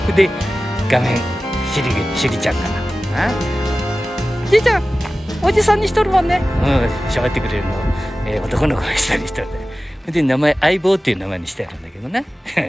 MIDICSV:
0, 0, Header, 1, 7, 480
1, 0, Start_track
1, 0, Tempo, 372208
1, 1006, Time_signature, 4, 2, 24, 8
1, 3888, Tempo, 391901
1, 5808, Tempo, 435098
1, 12322, End_track
2, 0, Start_track
2, 0, Title_t, "Trumpet section"
2, 0, Program_c, 0, 61
2, 0, Note_on_c, 0, 65, 83
2, 0, Note_on_c, 0, 70, 89
2, 0, Note_on_c, 0, 74, 85
2, 0, Note_on_c, 0, 80, 97
2, 551, Note_off_c, 0, 74, 0
2, 552, Note_off_c, 0, 70, 0
2, 553, Note_off_c, 0, 80, 0
2, 555, Note_off_c, 0, 65, 0
2, 568, Note_on_c, 0, 77, 88
2, 571, Note_on_c, 0, 67, 87
2, 572, Note_on_c, 0, 74, 90
2, 579, Note_on_c, 0, 82, 105
2, 1027, Note_off_c, 0, 77, 0
2, 1028, Note_off_c, 0, 67, 0
2, 1029, Note_off_c, 0, 74, 0
2, 1032, Note_off_c, 0, 82, 0
2, 1054, Note_on_c, 0, 70, 87
2, 1055, Note_on_c, 0, 65, 91
2, 1057, Note_on_c, 0, 73, 88
2, 1058, Note_on_c, 0, 81, 101
2, 1340, Note_off_c, 0, 65, 0
2, 1340, Note_off_c, 0, 70, 0
2, 1341, Note_off_c, 0, 73, 0
2, 1342, Note_off_c, 0, 81, 0
2, 1359, Note_on_c, 0, 67, 95
2, 1360, Note_on_c, 0, 73, 96
2, 1360, Note_on_c, 0, 77, 95
2, 1360, Note_on_c, 0, 82, 109
2, 1785, Note_off_c, 0, 67, 0
2, 1785, Note_off_c, 0, 73, 0
2, 1785, Note_off_c, 0, 77, 0
2, 1785, Note_off_c, 0, 82, 0
2, 1833, Note_on_c, 0, 79, 101
2, 1840, Note_on_c, 0, 84, 118
2, 1842, Note_on_c, 0, 70, 98
2, 1842, Note_on_c, 0, 76, 100
2, 2446, Note_off_c, 0, 70, 0
2, 2447, Note_off_c, 0, 76, 0
2, 2454, Note_off_c, 0, 79, 0
2, 2462, Note_on_c, 0, 70, 95
2, 2462, Note_on_c, 0, 76, 98
2, 2466, Note_off_c, 0, 84, 0
2, 2466, Note_on_c, 0, 85, 108
2, 2470, Note_on_c, 0, 79, 95
2, 2932, Note_off_c, 0, 70, 0
2, 2932, Note_off_c, 0, 76, 0
2, 2934, Note_off_c, 0, 85, 0
2, 2936, Note_off_c, 0, 79, 0
2, 2951, Note_on_c, 0, 60, 85
2, 2954, Note_on_c, 0, 67, 89
2, 2956, Note_on_c, 0, 68, 86
2, 2960, Note_on_c, 0, 75, 95
2, 3235, Note_off_c, 0, 68, 0
2, 3247, Note_off_c, 0, 60, 0
2, 3249, Note_off_c, 0, 67, 0
2, 3251, Note_off_c, 0, 75, 0
2, 3251, Note_on_c, 0, 68, 93
2, 3251, Note_on_c, 0, 72, 91
2, 3252, Note_on_c, 0, 63, 97
2, 3255, Note_on_c, 0, 77, 108
2, 3725, Note_off_c, 0, 63, 0
2, 3725, Note_off_c, 0, 68, 0
2, 3725, Note_off_c, 0, 72, 0
2, 3727, Note_off_c, 0, 77, 0
2, 3741, Note_on_c, 0, 60, 84
2, 3742, Note_on_c, 0, 75, 96
2, 3744, Note_on_c, 0, 67, 80
2, 3746, Note_on_c, 0, 68, 78
2, 3893, Note_off_c, 0, 68, 0
2, 3900, Note_off_c, 0, 60, 0
2, 3900, Note_off_c, 0, 75, 0
2, 3901, Note_off_c, 0, 67, 0
2, 3905, Note_on_c, 0, 72, 93
2, 3907, Note_on_c, 0, 68, 96
2, 3908, Note_on_c, 0, 77, 109
2, 3913, Note_on_c, 0, 63, 99
2, 6232, Note_off_c, 0, 72, 0
2, 6233, Note_off_c, 0, 68, 0
2, 6233, Note_off_c, 0, 77, 0
2, 6236, Note_off_c, 0, 63, 0
2, 6767, Note_on_c, 0, 72, 87
2, 6768, Note_on_c, 0, 65, 88
2, 6769, Note_on_c, 0, 81, 94
2, 6770, Note_on_c, 0, 76, 86
2, 11452, Note_off_c, 0, 72, 0
2, 11453, Note_off_c, 0, 65, 0
2, 11453, Note_off_c, 0, 81, 0
2, 11454, Note_off_c, 0, 76, 0
2, 12322, End_track
3, 0, Start_track
3, 0, Title_t, "Trombone section"
3, 0, Program_c, 1, 61
3, 50, Note_on_c, 1, 65, 104
3, 53, Note_on_c, 1, 62, 88
3, 54, Note_on_c, 1, 58, 89
3, 59, Note_on_c, 1, 53, 92
3, 776, Note_off_c, 1, 65, 0
3, 778, Note_off_c, 1, 58, 0
3, 778, Note_off_c, 1, 62, 0
3, 780, Note_off_c, 1, 53, 0
3, 2265, Note_on_c, 1, 48, 101
3, 2266, Note_on_c, 1, 49, 109
3, 2267, Note_on_c, 1, 64, 127
3, 2275, Note_on_c, 1, 58, 103
3, 2884, Note_off_c, 1, 48, 0
3, 2885, Note_off_c, 1, 49, 0
3, 2885, Note_off_c, 1, 64, 0
3, 2889, Note_off_c, 1, 58, 0
3, 4188, Note_on_c, 1, 63, 99
3, 4192, Note_on_c, 1, 68, 127
3, 4193, Note_on_c, 1, 53, 111
3, 4193, Note_on_c, 1, 56, 94
3, 4794, Note_off_c, 1, 63, 0
3, 4796, Note_off_c, 1, 68, 0
3, 4797, Note_off_c, 1, 53, 0
3, 4797, Note_off_c, 1, 56, 0
3, 5804, Note_on_c, 1, 68, 109
3, 5806, Note_on_c, 1, 63, 87
3, 5808, Note_on_c, 1, 53, 100
3, 5808, Note_on_c, 1, 56, 93
3, 6509, Note_off_c, 1, 68, 0
3, 6510, Note_off_c, 1, 63, 0
3, 6511, Note_off_c, 1, 53, 0
3, 6511, Note_off_c, 1, 56, 0
3, 6742, Note_on_c, 1, 69, 92
3, 6743, Note_on_c, 1, 60, 80
3, 6744, Note_on_c, 1, 57, 92
3, 11484, Note_off_c, 1, 60, 0
3, 11484, Note_off_c, 1, 69, 0
3, 11485, Note_off_c, 1, 57, 0
3, 12322, End_track
4, 0, Start_track
4, 0, Title_t, "Trombone section"
4, 0, Program_c, 2, 61
4, 0, Note_on_c, 2, 50, 92
4, 0, Note_on_c, 2, 53, 90
4, 0, Note_on_c, 2, 56, 88
4, 525, Note_off_c, 2, 53, 0
4, 538, Note_off_c, 2, 50, 0
4, 540, Note_on_c, 2, 53, 85
4, 541, Note_off_c, 2, 56, 0
4, 543, Note_on_c, 2, 58, 88
4, 544, Note_on_c, 2, 55, 89
4, 1010, Note_on_c, 2, 57, 94
4, 1013, Note_off_c, 2, 53, 0
4, 1014, Note_off_c, 2, 58, 0
4, 1015, Note_off_c, 2, 55, 0
4, 1318, Note_off_c, 2, 57, 0
4, 1318, Note_on_c, 2, 58, 93
4, 1323, Note_on_c, 2, 53, 90
4, 1328, Note_on_c, 2, 49, 89
4, 1763, Note_off_c, 2, 58, 0
4, 1765, Note_off_c, 2, 53, 0
4, 1768, Note_off_c, 2, 49, 0
4, 1816, Note_on_c, 2, 52, 103
4, 1818, Note_on_c, 2, 60, 103
4, 1823, Note_on_c, 2, 55, 106
4, 2428, Note_off_c, 2, 55, 0
4, 2444, Note_on_c, 2, 55, 103
4, 2444, Note_on_c, 2, 58, 93
4, 2445, Note_on_c, 2, 61, 94
4, 2454, Note_off_c, 2, 52, 0
4, 2455, Note_off_c, 2, 60, 0
4, 2923, Note_off_c, 2, 55, 0
4, 2923, Note_off_c, 2, 58, 0
4, 2923, Note_off_c, 2, 61, 0
4, 2928, Note_on_c, 2, 60, 92
4, 2929, Note_on_c, 2, 63, 87
4, 2931, Note_on_c, 2, 56, 94
4, 3236, Note_off_c, 2, 60, 0
4, 3236, Note_off_c, 2, 63, 0
4, 3237, Note_off_c, 2, 56, 0
4, 3254, Note_on_c, 2, 65, 89
4, 3255, Note_on_c, 2, 56, 85
4, 3261, Note_on_c, 2, 60, 82
4, 3721, Note_off_c, 2, 60, 0
4, 3722, Note_off_c, 2, 56, 0
4, 3726, Note_off_c, 2, 65, 0
4, 3737, Note_on_c, 2, 60, 85
4, 3738, Note_on_c, 2, 56, 81
4, 3740, Note_on_c, 2, 63, 83
4, 3898, Note_off_c, 2, 56, 0
4, 3898, Note_off_c, 2, 60, 0
4, 3899, Note_off_c, 2, 63, 0
4, 3915, Note_on_c, 2, 56, 85
4, 3915, Note_on_c, 2, 65, 81
4, 3916, Note_on_c, 2, 60, 86
4, 6236, Note_off_c, 2, 56, 0
4, 6236, Note_off_c, 2, 65, 0
4, 6237, Note_off_c, 2, 60, 0
4, 6741, Note_on_c, 2, 41, 110
4, 6741, Note_on_c, 2, 48, 104
4, 6745, Note_on_c, 2, 52, 106
4, 6745, Note_on_c, 2, 57, 102
4, 11439, Note_off_c, 2, 41, 0
4, 11439, Note_off_c, 2, 48, 0
4, 11441, Note_off_c, 2, 52, 0
4, 11441, Note_off_c, 2, 57, 0
4, 12322, End_track
5, 0, Start_track
5, 0, Title_t, "Upright bass"
5, 0, Program_c, 3, 32
5, 49, Note_on_c, 3, 41, 87
5, 336, Note_off_c, 3, 41, 0
5, 523, Note_on_c, 3, 44, 96
5, 990, Note_off_c, 3, 44, 0
5, 1006, Note_on_c, 3, 43, 91
5, 1471, Note_off_c, 3, 43, 0
5, 1484, Note_on_c, 3, 41, 97
5, 1773, Note_off_c, 3, 41, 0
5, 1971, Note_on_c, 3, 36, 91
5, 2433, Note_off_c, 3, 36, 0
5, 2446, Note_on_c, 3, 40, 107
5, 2910, Note_off_c, 3, 40, 0
5, 2921, Note_on_c, 3, 41, 98
5, 3388, Note_off_c, 3, 41, 0
5, 3402, Note_on_c, 3, 29, 95
5, 3873, Note_off_c, 3, 29, 0
5, 3899, Note_on_c, 3, 31, 85
5, 4346, Note_off_c, 3, 31, 0
5, 4362, Note_on_c, 3, 36, 105
5, 4818, Note_off_c, 3, 36, 0
5, 4830, Note_on_c, 3, 32, 95
5, 5119, Note_off_c, 3, 32, 0
5, 5313, Note_on_c, 3, 34, 107
5, 5794, Note_off_c, 3, 34, 0
5, 5803, Note_on_c, 3, 36, 91
5, 6252, Note_off_c, 3, 36, 0
5, 6262, Note_on_c, 3, 39, 89
5, 6725, Note_off_c, 3, 39, 0
5, 6744, Note_on_c, 3, 29, 99
5, 11709, Note_off_c, 3, 29, 0
5, 12322, End_track
6, 0, Start_track
6, 0, Title_t, "Muted upright bass strokes"
6, 363, Note_on_c, 9, 29, 42
6, 492, Note_off_c, 9, 29, 0
6, 1798, Note_on_c, 9, 29, 40
6, 1927, Note_off_c, 9, 29, 0
6, 5137, Note_on_c, 9, 29, 43
6, 5259, Note_off_c, 9, 29, 0
6, 12322, End_track
7, 0, Start_track
7, 0, Title_t, "Drums"
7, 525, Note_on_c, 9, 44, 60
7, 525, Note_on_c, 9, 51, 79
7, 654, Note_off_c, 9, 44, 0
7, 654, Note_off_c, 9, 51, 0
7, 1016, Note_on_c, 9, 51, 72
7, 1145, Note_off_c, 9, 51, 0
7, 1325, Note_on_c, 9, 38, 59
7, 1454, Note_off_c, 9, 38, 0
7, 1493, Note_on_c, 9, 44, 72
7, 1493, Note_on_c, 9, 51, 89
7, 1622, Note_off_c, 9, 44, 0
7, 1622, Note_off_c, 9, 51, 0
7, 1806, Note_on_c, 9, 51, 56
7, 1935, Note_off_c, 9, 51, 0
7, 1973, Note_on_c, 9, 51, 80
7, 2102, Note_off_c, 9, 51, 0
7, 2453, Note_on_c, 9, 44, 57
7, 2453, Note_on_c, 9, 51, 87
7, 2582, Note_off_c, 9, 44, 0
7, 2582, Note_off_c, 9, 51, 0
7, 2772, Note_on_c, 9, 38, 44
7, 2772, Note_on_c, 9, 51, 54
7, 2901, Note_off_c, 9, 38, 0
7, 2901, Note_off_c, 9, 51, 0
7, 2941, Note_on_c, 9, 51, 75
7, 3070, Note_off_c, 9, 51, 0
7, 3239, Note_on_c, 9, 36, 97
7, 3242, Note_on_c, 9, 49, 94
7, 3368, Note_off_c, 9, 36, 0
7, 3371, Note_off_c, 9, 49, 0
7, 3416, Note_on_c, 9, 44, 69
7, 3545, Note_off_c, 9, 44, 0
7, 3729, Note_on_c, 9, 51, 55
7, 3858, Note_off_c, 9, 51, 0
7, 3911, Note_on_c, 9, 51, 80
7, 4033, Note_off_c, 9, 51, 0
7, 4058, Note_on_c, 9, 38, 33
7, 4180, Note_off_c, 9, 38, 0
7, 4208, Note_on_c, 9, 38, 55
7, 4331, Note_off_c, 9, 38, 0
7, 4369, Note_on_c, 9, 44, 61
7, 4369, Note_on_c, 9, 51, 85
7, 4491, Note_off_c, 9, 44, 0
7, 4491, Note_off_c, 9, 51, 0
7, 4670, Note_on_c, 9, 38, 47
7, 4670, Note_on_c, 9, 51, 55
7, 4792, Note_off_c, 9, 38, 0
7, 4792, Note_off_c, 9, 51, 0
7, 4837, Note_on_c, 9, 51, 71
7, 4960, Note_off_c, 9, 51, 0
7, 5145, Note_on_c, 9, 51, 56
7, 5268, Note_off_c, 9, 51, 0
7, 5315, Note_on_c, 9, 44, 60
7, 5315, Note_on_c, 9, 51, 91
7, 5437, Note_off_c, 9, 44, 0
7, 5437, Note_off_c, 9, 51, 0
7, 5642, Note_on_c, 9, 38, 44
7, 5764, Note_off_c, 9, 38, 0
7, 5817, Note_on_c, 9, 51, 73
7, 5927, Note_off_c, 9, 51, 0
7, 6274, Note_on_c, 9, 44, 56
7, 6274, Note_on_c, 9, 51, 76
7, 6385, Note_off_c, 9, 44, 0
7, 6385, Note_off_c, 9, 51, 0
7, 6576, Note_on_c, 9, 38, 58
7, 6687, Note_off_c, 9, 38, 0
7, 6745, Note_on_c, 9, 36, 60
7, 6750, Note_on_c, 9, 49, 67
7, 6855, Note_off_c, 9, 36, 0
7, 6860, Note_off_c, 9, 49, 0
7, 7706, Note_on_c, 9, 37, 64
7, 7817, Note_off_c, 9, 37, 0
7, 12322, End_track
0, 0, End_of_file